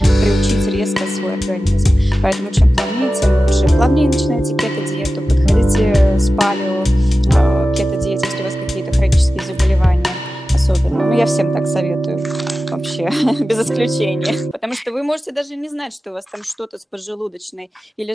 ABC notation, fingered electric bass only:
X:1
M:4/4
L:1/16
Q:"Swing 16ths" 1/4=66
K:G
V:1 name="Fingered electric bass" clef=bass
G,,,3 z4 F,,, G,,,2 z B,,, z2 C,,2 | D,,3 z4 C,, G,,,2 B,,,2 z2 B,,,2 | C,,3 z4 B,,, z2 C,,2 z2 C,,2 | z16 |]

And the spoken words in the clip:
приучить резко свой организм. Поэтому чем плавнее, тем лучше. Плавнее начинайте кето-диету, подходите с палео, э, кето-диете, если у вас какие-то хронические заболевания особенно. Ну, я всем так советую вообще, без исключения. Потому что вы можете даже не знать, что у вас там что-то с поджелудочной или